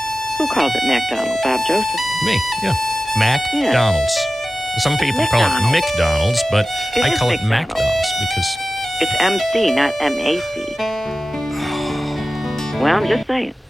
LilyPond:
<<
  \new Staff \with { instrumentName = "Fiddle" } { \time 4/4 \key d \major \tempo 4 = 109 a''4 fis''4 e''8 a''4 b''8~ | b''8 a''4 a''8 fis''8 e''4 d''8 | fis''4 a''4. d''4 e''8 | fis''8 fis''4 r8 e''8 fis''8 g''8 g''8 |
fis''4 e''8 d''2 a8~ | a8 d'4. fis'4 e'8 e'8 | }
  \new Staff \with { instrumentName = "Steel-string acoustic guitar" } { \time 4/4 \key d \major << { r1 | r1 | r1 | r1 |
r1 | r8 d'8 fis'8 d'8 a8 b16 d'16 d'8 d'8 | } \\ { r1 | r1 | r1 | r1 |
r1 | d,4. d4. a,4 | } >> }
>>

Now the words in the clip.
Who calls it McDonald? Bob Joseph. me. Yeah, McDonald's. Some people call it McDonald's, but It I call it McDonald's because It's MC, not MAC. Oh. Well, I'm just saying.